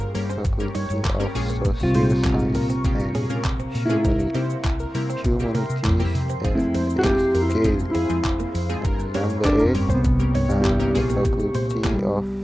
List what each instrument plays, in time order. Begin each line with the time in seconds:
Already playing: ambient pad A#4 C#5 G5 C#6
0.00 analog synth lead A#4, shaker
0.14 fingered electric bass G2, synth stab G3 A#3 C#4 G4 A#4, muted clean electric guitar stroke, open hi-hat, shaker
0.29 clean electric guitar C#4, analog synth lead C5, shaker
0.45 fingered electric bass G1, kick, closed hi-hat, shaker
0.60 synth stab G3 A#3 C#4 G4 A#4, shaker
0.75 fingered electric bass G2, clean electric guitar D#4, analog synth lead C#5, open hi-hat, shaker
0.90 fingered electric bass G2, shaker
1.05 fingered electric bass G1, kick, clap, closed hi-hat, shaker
1.20 synth stab G3 A#3 C#4 G4 A#4, clean electric guitar C4, shaker
1.35 fingered electric bass A#1, synth stab G#3 A#3 C#4 F4 G#4, ambient pad F5 A#5, muted clean electric guitar stroke, open hi-hat, shaker
1.50 clean electric guitar A#3, shaker
1.65 clean electric guitar A#3, kick, closed hi-hat, shaker
1.80 muted clean electric guitar stroke, shaker
1.95 fingered electric bass A#2, clean electric guitar G#3, analog synth lead C5, open hi-hat, shaker
2.10 shaker
2.25 fingered electric bass A#1, synth stab G#3 A#3 C#4 F4 A#4, clean electric guitar A#3, kick, clap, closed hi-hat, shaker
2.39 shaker
2.55 fingered electric bass A#2, analog synth lead A#4, muted clean electric guitar stroke, open hi-hat, shaker
2.70 clean electric guitar C4, shaker
2.85 fingered electric bass A#1, synth stab G#3 A#3 C#4 F4 G4, kick, closed hi-hat, shaker
3.00 shaker
3.15 fingered electric bass A#2, clean electric guitar C#4, analog synth lead G#4, open hi-hat, shaker
3.30 fingered electric bass A#2, synth stab G#3 A#3 C#4 F4 A#4, shaker
3.45 fingered electric bass A#1, kick, clap, closed hi-hat, shaker
3.60 clean electric guitar C4, shaker
3.75 fingered electric bass A#2, muted clean electric guitar stroke, open hi-hat, shaker
3.90 synth stab G#3 A#3 C#4 F4 G#4, clean electric guitar C#4, shaker
4.04 fingered electric bass C2, clean electric guitar C4, analog synth lead A#4, ambient pad E5 G5 C6, kick, closed hi-hat, shaker
4.20 muted clean electric guitar stroke, shaker
4.34 fingered electric bass C3, synth stab G3 A#3 C4 E4 G4, clean electric guitar D#4, analog synth lead C5, open hi-hat, shaker
4.50 shaker
4.64 fingered electric bass C2, clean electric guitar E4, kick, clap, closed hi-hat, shaker
4.80 analog synth lead A#4, shaker
4.95 fingered electric bass C3, synth stab G3 A#3 C4 E4 A#4, muted clean electric guitar stroke, open hi-hat, shaker
5.10 clean electric guitar C4, analog synth lead C5, shaker
5.24 fingered electric bass C2, kick, closed hi-hat, shaker
5.39 synth stab G3 A#3 C4 E4 G4, shaker
5.54 fingered electric bass C3, clean electric guitar A#3, analog synth lead A#4, open hi-hat, shaker
5.70 fingered electric bass C3, shaker
5.85 fingered electric bass C2, kick, clap, closed hi-hat, shaker
6.00 synth stab G3 A#3 C4 E4 G4, clean electric guitar A#3, shaker
6.15 fingered electric bass C3, muted clean electric guitar stroke, open hi-hat, shaker
6.30 clean electric guitar C4, shaker
6.44 fingered electric bass F1, synth stab F3 G#3 C4 F4 G#4, clean electric guitar F4, ambient pad G#4 C5 F5, kick, closed hi-hat, shaker
6.60 muted clean electric guitar stroke, shaker
6.74 fingered electric bass F2, clean electric guitar G#3, analog synth lead C5, open hi-hat, shaker
6.90 shaker
7.04 fingered electric bass F1, synth stab F3 G#3 C4 F4 G#4, clean electric guitar A#3, kick, clap, closed hi-hat, shaker
7.20 shaker
7.35 fingered electric bass F2, analog synth lead A#4, muted clean electric guitar stroke, open hi-hat, shaker
7.50 clean electric guitar C4, shaker
7.64 fingered electric bass F1, synth stab F3 G#3 C4 F4 G#4, kick, closed hi-hat, shaker
7.80 shaker
7.95 fingered electric bass F2, clean electric guitar C4, analog synth lead G#4, open hi-hat, shaker
8.09 fingered electric bass F2, synth stab F3 G#3 C4 F4 G#4, shaker
8.25 fingered electric bass F1, kick, clap, closed hi-hat, shaker
8.40 clean electric guitar A#3, shaker
8.54 fingered electric bass F2, muted clean electric guitar stroke, open hi-hat, shaker
8.69 synth stab F3 G#3 C4 F4 G#4, clean electric guitar C4, shaker
8.84 fingered electric bass G1, clean electric guitar G3, ambient pad A#4 C#5 G5 C#6, analog synth lead A#4, kick, closed hi-hat, shaker
9.00 muted clean electric guitar stroke, shaker
9.14 fingered electric bass G2, synth stab G3 A#3 C#4 G4 A#4, clean electric guitar A#3, analog synth lead C#5, open hi-hat, shaker
9.30 shaker
9.45 fingered electric bass G1, clean electric guitar C4, kick, clap, closed hi-hat, shaker
9.60 analog synth lead A#4, shaker
9.74 fingered electric bass G2, synth stab G3 A#3 C#4 G4 A#4, muted clean electric guitar stroke, open hi-hat, shaker
9.90 clean electric guitar C#4, analog synth lead C5, shaker
10.04 fingered electric bass G1, kick, closed hi-hat, shaker
10.19 synth stab G3 A#3 C#4 G4 A#4, shaker
10.35 fingered electric bass G2, clean electric guitar D#4, analog synth lead C#5, open hi-hat, shaker
10.50 fingered electric bass G2, shaker
10.65 fingered electric bass G1, kick, clap, closed hi-hat, shaker
10.80 synth stab G3 A#3 C#4 G4 A#4, clean electric guitar C4, shaker
10.95 fingered electric bass A#1, synth stab G#3 A#3 C#4 F4 G#4, ambient pad F5 G#5 C#6, muted clean electric guitar stroke, open hi-hat, shaker
11.10 clean electric guitar A#3, shaker
11.25 clean electric guitar A#3, kick, closed hi-hat, shaker
11.40 muted clean electric guitar stroke, shaker
11.55 fingered electric bass A#2, clean electric guitar G#3, analog synth lead C5, open hi-hat, shaker
11.70 shaker
11.84 fingered electric bass A#1, synth stab G#3 A#3 C#4 F4 G#4, clean electric guitar A#3, kick, clap, closed hi-hat, shaker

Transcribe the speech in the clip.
Faculty of Social Science and Humanities FSK and number 8 uh, Faculty of